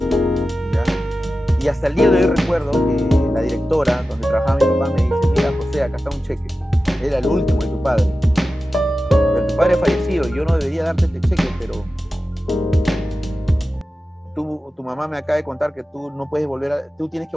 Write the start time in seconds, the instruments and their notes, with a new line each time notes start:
Already playing: upright piano D#4 G#4
0.00 alto saxophone A#4
0.10 fingered electric bass F1, upright piano C3 F3 A#3 D#4 G#4, closed hi-hat, shaker
0.36 closed hi-hat, shaker
0.49 closed hi-hat, shaker
0.73 kick, closed hi-hat, shaker
0.85 fingered electric bass G1, snare, closed hi-hat, shaker
1.11 closed hi-hat, shaker
1.23 closed hi-hat, low conga, shaker
1.48 kick, closed hi-hat, shaker
1.61 fingered electric bass A#1, closed hi-hat, shaker
1.86 closed hi-hat, shaker
1.97 upright piano C3 F3 A#3 D#4 A#4, closed hi-hat, low conga, shaker
2.23 closed hi-hat, high conga, shaker
2.36 fingered electric bass A1, snare, closed hi-hat, shaker
2.61 shaker
2.72 upright piano C3 F3 A#3 D#4 A#4, closed hi-hat, low conga, shaker
2.98 closed hi-hat, shaker
3.10 fingered electric bass A#1, upright piano G#3 C4 C#4 D#4, kick, closed hi-hat, shaker
3.36 shaker
3.49 closed hi-hat, shaker
3.73 closed hi-hat, shaker
3.85 fingered electric bass C#2, snare, closed hi-hat, shaker
4.10 closed hi-hat, shaker
4.23 upright piano C#5, closed hi-hat, low conga, shaker
4.47 kick, closed hi-hat, high conga, shaker
4.60 fingered electric bass F2, upright piano G#3 C4 C#4 D#4 C5, closed hi-hat, shaker
4.85 closed hi-hat, shaker
4.98 kick, closed hi-hat, low conga, shaker
5.11 upright piano A#4
5.22 kick, closed hi-hat, high conga, shaker
5.36 fingered electric bass C2, upright piano G#4, snare, closed hi-hat, shaker
5.61 closed hi-hat, shaker
5.73 closed hi-hat, low conga, shaker
5.98 closed hi-hat, shaker
6.11 fingered electric bass F1, closed hi-hat, shaker
6.36 shaker
6.49 closed hi-hat, shaker
6.73 kick, closed hi-hat, shaker
6.85 fingered electric bass G#1, snare, closed hi-hat, shaker
7.10 closed hi-hat, shaker
7.23 upright piano G3 G#3 A#3 D#4, closed hi-hat, low conga, shaker
7.48 kick, closed hi-hat, high conga, shaker
7.61 fingered electric bass C2, closed hi-hat, shaker
7.85 closed hi-hat, shaker
7.98 kick, closed hi-hat, low conga, shaker
8.22 kick, closed hi-hat, high conga, shaker
8.36 fingered electric bass C2, snare, closed hi-hat, shaker
8.60 closed hi-hat, shaker
8.73 upright piano D5, closed hi-hat, low conga, shaker
8.98 closed hi-hat, shaker
9.10 fingered electric bass A#1, upright piano G#3 C#4 D#4 C5 C#5, kick, closed hi-hat, shaker
9.36 shaker
9.49 closed hi-hat, shaker
9.62 upright piano C5
9.73 closed hi-hat, shaker
9.85 fingered electric bass C2, upright piano G#4, snare, closed hi-hat, shaker
10.10 closed hi-hat, shaker
10.23 closed hi-hat, low conga, shaker
10.48 kick, closed hi-hat, high conga, shaker
10.61 fingered electric bass F2, closed hi-hat, shaker
10.86 closed hi-hat, shaker
10.98 kick, closed hi-hat, low conga, shaker
11.23 kick, closed hi-hat, high conga, shaker
11.36 fingered electric bass E1, snare, closed hi-hat, shaker
11.60 closed hi-hat, shaker
11.73 closed hi-hat, low conga, shaker
11.98 closed hi-hat, shaker
12.11 fingered electric bass F1, closed hi-hat, shaker
12.36 closed hi-hat, shaker
12.48 upright piano G3 G#3 A#3 D#4, closed hi-hat, shaker
12.73 kick, closed hi-hat, shaker
12.85 fingered electric bass G#1, snare, closed hi-hat, shaker
13.10 closed hi-hat, shaker
13.23 closed hi-hat, low conga, shaker
13.48 kick, closed hi-hat, high conga, shaker
13.61 fingered electric bass C2, closed hi-hat, shaker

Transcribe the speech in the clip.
¿Ya? Y hasta el día de hoy recuerdo que la directora donde trabajaba mi papá me dice, mira José, acá está un cheque. Era el último de tu padre. Pero tu padre ha fallecido yo no debería darte este cheque, pero tu mamá me acaba de contar que tú no puedes volver a, tú tienes que